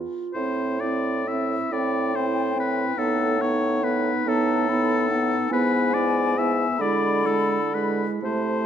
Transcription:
0.00 0.34 F4 soft
0.34 1.57 A2 soft
0.34 0.81 C4 soft
0.34 0.81 E4 soft
0.34 0.82 C5 medium
0.80 1.27 C4 soft
0.80 1.27 E4 soft
0.80 1.29 D5 soft
1.27 1.72 C4 soft
1.27 1.71 E4 soft
1.27 1.74 E5 medium
1.71 2.84 A2 soft
1.71 2.15 C4 soft
1.71 2.14 E4 soft
1.71 2.17 D5 medium
1.71 2.99 G5 soft
2.15 2.56 C4 soft
2.15 2.56 E4 soft
2.15 2.57 C5 medium
2.56 2.97 C4 soft
2.56 2.97 E4 soft
2.56 3.00 B4 medium
2.97 4.11 A2 soft
2.97 3.39 B3 soft
2.97 3.40 D#4 soft
2.97 3.43 A4 medium
2.97 4.29 F#5 soft
3.39 3.82 B3 soft
3.39 3.83 D#4 soft
3.39 3.85 C#5 medium
3.83 4.25 B3 soft
3.83 4.26 D#4 soft
3.83 4.30 B4 medium
4.26 5.37 A2 medium
4.26 4.68 B3 soft
4.26 4.69 D#4 medium
4.26 5.52 A4 medium
4.26 4.70 A5 medium
4.69 5.10 B3 soft
4.69 5.10 D#4 soft
4.69 5.09 B5 medium
5.09 5.51 B3 soft
5.09 5.50 D#4 soft
5.09 5.51 F#5 soft
5.50 6.65 G#2 medium
5.50 5.93 B3 medium
5.50 5.93 E4 medium
5.50 5.95 B4 medium
5.50 6.80 G#5 medium
5.94 6.37 B3 soft
5.94 6.37 E4 soft
5.94 6.39 D5 medium
6.38 6.80 B3 soft
6.38 6.68 E4 soft
6.38 6.83 E5 medium
6.78 8.04 D3 medium
6.78 7.25 G#3 soft
6.78 7.24 E4 soft
6.78 7.28 D5 medium
6.78 7.90 B5 medium
7.25 7.59 G#3 soft
7.25 7.72 E4 soft
7.25 7.76 A4 medium
7.72 8.21 G#3 soft
7.72 8.22 E4 soft
7.72 8.10 B4 soft
8.22 8.65 C3 soft
8.22 8.65 A3 soft
8.22 8.65 E4 soft
8.22 8.65 C5 medium
8.22 8.65 A5 soft

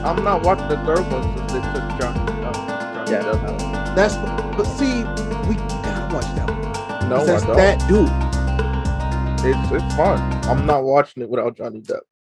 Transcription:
0.00 0.37 G1 loud
0.00 0.43 C4 medium
0.00 0.58 D4 medium
0.00 0.70 F4 medium
0.05 0.23 A#3 medium
0.05 shaker soft
0.17 0.38 A3 medium
0.17 cross-stick medium
0.17 shaker soft
0.32 1.02 A#3 medium
0.32 low woodblock medium
0.43 1.55 G1 medium
0.43 1.48 C4 medium
0.43 kick loud
0.43 open hi-hat medium
0.43 shaker medium
0.58 0.84 D4 loud
0.58 shaker soft
0.70 1.74 F4 medium
0.70 shaker soft
0.84 1.62 D4 medium
0.96 1.16 A3 medium
0.96 open hi-hat medium
0.96 shaker medium
1.10 1.28 A#3 loud
1.10 shaker soft
1.22 1.43 A3 medium
1.22 kick loud
1.22 shaker soft
1.37 2.15 A#3 medium
1.37 shaker soft
1.48 2.01 C4 medium
1.48 open hi-hat medium
1.48 shaker medium
1.63 1.95 G1 medium
1.63 1.89 D4 medium
1.63 shaker soft
1.75 2.80 F4 medium
1.75 shaker soft
1.90 2.68 D4 medium
1.90 low woodblock medium
1.90 shaker soft
2.01 2.48 G1 loud
2.01 2.53 C4 medium
2.01 open hi-hat medium
2.01 shaker medium
2.15 2.33 A#3 medium
2.15 kick loud
2.15 shaker soft
2.27 2.48 A3 medium
2.27 cross-stick medium
2.27 shaker soft
2.42 3.12 A#3 medium
2.54 3.58 C4 medium
2.54 open hi-hat medium
2.54 low woodblock medium
2.54 shaker medium
2.68 2.94 D4 medium
2.68 shaker soft
2.80 3.85 F4 medium
2.80 shaker soft
2.94 3.73 D4 medium
3.06 3.27 A3 medium
3.06 open hi-hat medium
3.06 shaker medium
3.21 3.39 A#3 loud
3.21 shaker soft
3.33 4.05 G1 loud
3.33 3.53 A3 medium
3.33 kick loud
3.33 shaker soft
3.47 4.26 A#3 medium
3.47 shaker soft
3.59 4.12 C4 medium
3.59 open hi-hat medium
3.59 shaker medium
3.73 3.99 D4 medium
3.73 shaker soft
3.85 4.90 F4 medium
3.85 shaker soft
4.00 4.78 D4 medium
4.00 low woodblock medium
4.00 shaker soft
4.11 4.58 G1 loud
4.11 4.64 C4 medium
4.11 open hi-hat medium
4.11 shaker medium
4.26 4.44 A#3 medium
4.26 shaker soft
4.38 4.59 A3 medium
4.38 cross-stick medium
4.38 shaker soft
4.53 5.23 A#3 medium
4.53 low woodblock medium
4.64 5.76 G1 medium
4.64 5.69 C4 medium
4.64 kick loud
4.64 open hi-hat medium
4.64 shaker medium
4.78 5.05 D4 medium
4.78 shaker soft
4.91 5.95 F4 medium
4.91 shaker soft
5.05 5.83 D4 medium
5.17 5.37 A3 medium
5.17 open hi-hat medium
5.17 shaker medium
5.31 5.49 A#3 loud
5.31 shaker soft
5.43 5.64 A3 medium
5.43 kick loud
5.43 shaker soft
5.58 6.36 A#3 medium
5.58 shaker soft
5.69 6.22 C4 medium
5.69 open hi-hat medium
5.69 shaker medium
5.84 6.16 G1 medium
5.84 6.10 D4 medium
5.84 shaker soft
5.95 7.00 F4 medium
5.95 shaker soft
6.10 6.89 D4 medium
6.10 low woodblock medium
6.10 shaker soft
6.21 6.68 G1 loud
6.21 6.74 C4 medium
6.21 open hi-hat loud
6.21 shaker medium
6.36 6.54 A#3 medium
6.36 kick loud
6.36 shaker soft
6.48 6.69 A3 medium
6.48 kick medium
6.48 cross-stick medium
6.48 shaker soft
6.63 7.33 A#3 medium
6.63 shaker soft
6.74 7.68 C4 medium
6.74 open hi-hat medium
6.74 low woodblock medium
6.74 shaker medium
6.89 7.15 D4 loud
6.89 shaker soft
7.01 7.34 G2 medium
7.01 8.06 F4 medium
7.01 shaker soft
7.15 7.80 D4 medium
7.15 shaker soft
7.27 7.48 A3 medium
7.27 open hi-hat medium
7.27 shaker medium
7.42 7.50 D1 medium
7.42 7.53 A#3 loud
7.42 shaker soft
7.54 8.26 C2 medium
7.54 8.58 A#3 medium
7.54 kick loud
7.54 shaker soft
7.68 8.47 C4 medium
7.68 shaker soft
7.80 8.01 D4 medium
7.80 open hi-hat medium
7.80 shaker medium
7.95 8.21 D#4 loud
7.95 shaker soft
8.06 9.11 F4 medium
8.06 shaker soft
8.21 8.39 D#4 medium
8.21 low woodblock medium
8.21 shaker soft
8.32 8.79 C2 loud
8.32 8.85 D4 medium
8.32 open hi-hat medium
8.32 shaker medium
8.47 8.73 C4 medium
8.47 shaker soft
8.59 9.37 A#3 medium
8.59 cross-stick medium
8.59 shaker soft
8.73 9.52 C4 medium
8.73 low woodblock medium
8.85 9.97 C2 medium
8.85 9.06 D4 medium
8.85 kick loud
8.85 open hi-hat medium
8.85 shaker medium
9.00 9.26 D#4 loud
9.00 shaker soft
9.11 10.16 F4 medium
9.11 shaker soft
9.26 9.96 D#4 medium
9.38 9.64 A#3 medium
9.38 open hi-hat loud
9.38 shaker medium
9.52 9.78 C4 medium
9.52 shaker soft
9.64 10.68 A#3 medium
9.64 kick loud
9.64 shaker soft
9.78 10.57 C4 medium
9.78 shaker soft
9.90 10.10 D4 medium
9.90 open hi-hat medium
9.90 shaker medium
10.04 10.37 C2 medium
10.04 10.30 D#4 medium
10.04 shaker soft
10.16 10.73 F4 medium
10.16 shaker soft
10.31 10.48 D#4 medium
10.31 low woodblock medium
10.31 shaker soft
10.42 10.73 C2 loud
10.42 10.73 D4 medium
10.42 open hi-hat medium
10.42 shaker medium
10.57 10.73 C4 medium
10.57 kick loud
10.57 shaker soft
10.69 10.73 A#3 medium
10.69 cross-stick medium
10.69 shaker soft

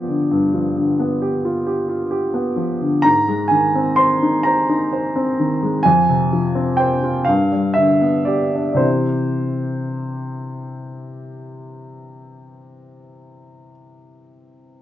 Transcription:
0.00 0.27 G2 soft
0.00 0.22 F3 soft
0.00 0.99 B3 soft
0.00 1.45 F4 soft
0.00 1.22 G4 soft
0.00 2.58 D5 medium
0.09 0.45 D3 soft
0.31 3.02 G2 soft
0.54 0.91 F3 soft
0.77 1.14 D3 soft
0.99 1.36 B3 soft
1.22 1.58 G4 soft
1.45 1.81 F4 soft
1.67 2.03 G4 soft
1.89 2.26 F4 soft
2.11 2.49 G4 soft
2.34 2.72 B3 soft
2.56 2.95 F3 soft
2.81 3.05 D3 soft
3.02 5.80 G#2 medium
3.02 3.51 A#5 medium
3.28 3.66 G#3 soft
3.48 3.89 D#3 soft
3.48 3.97 G#5 medium
3.75 4.13 C4 soft
3.96 4.37 C5 soft
3.96 4.45 C6 medium
4.23 4.60 D#4 medium
4.43 4.84 C5 medium
4.43 5.83 A#5 medium
4.69 5.06 D#4 soft
4.93 5.29 C5 soft
5.16 5.52 C4 soft
5.40 5.76 D#3 medium
5.63 5.85 G#3 soft
5.83 7.25 F2 medium
5.83 6.79 G#5 medium
6.09 6.46 C3 soft
6.33 6.71 F3 soft
6.55 6.94 C4 soft
6.77 7.19 C5 soft
6.77 7.27 G5 medium
7.04 7.28 F4 soft
7.25 8.77 G2 medium
7.25 7.76 F5 medium
7.52 7.93 G3 soft
7.74 8.18 D3 soft
7.74 8.27 E5 medium
8.02 8.44 B3 soft
8.25 8.70 G4 soft
8.25 8.71 D5 medium
8.55 8.81 D4 soft
8.73 14.82 C3 soft
8.73 14.82 E3 soft
8.73 13.69 C5 medium
8.73 8.81 D5 soft
8.77 14.82 C4 soft
8.77 14.82 G4 soft

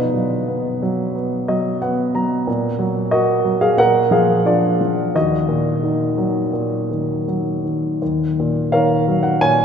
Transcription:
0.00 2.44 B2 soft
0.00 1.78 D#4 soft
0.00 1.76 B4 medium
0.14 0.81 F#3 soft
0.48 1.14 B3 soft
0.82 1.47 F#3 medium
1.15 1.80 B3 soft
1.48 2.13 F#3 soft
1.48 1.79 D#5 medium
1.82 2.45 B3 medium
1.82 2.13 F#5 medium
2.14 2.46 F#3 soft
2.14 2.45 A#5 medium
2.47 3.74 A#2 medium
2.79 3.43 F#3 soft
3.11 3.76 A#3 soft
3.11 3.59 F#4 medium
3.11 3.63 D#5 medium
3.44 3.77 F#3 soft
3.61 3.77 G#4 medium
3.61 3.79 F5 medium
3.77 5.11 A#2 soft
3.77 4.10 A#4 medium
3.77 4.13 F#5 medium
4.11 4.79 F3 medium
4.11 4.44 G#4 medium
4.11 4.44 F5 medium
4.46 5.13 D4 medium
4.46 5.12 F4 soft
4.46 5.17 D5 medium
4.81 5.14 F3 soft
5.15 7.97 D#2 medium
5.15 7.25 F#4 soft
5.15 7.25 D#5 medium
5.48 6.52 A#2 soft
5.83 6.90 D#3 soft
6.18 7.26 F#3 soft
6.53 7.96 A#2 soft
6.91 7.63 D#3 soft
7.28 7.99 F#3 soft
7.64 8.00 D#3 soft
8.02 9.64 D#2 soft
8.40 9.40 A#2 soft
8.72 9.64 D#3 soft
8.72 9.64 A#4 medium
8.72 9.41 C#5 medium
8.72 9.21 F5 medium
9.08 9.64 F#3 medium
9.23 9.40 F#5 medium
9.41 9.64 A#2 soft
9.41 9.64 C#5 medium
9.41 9.64 G#5 medium

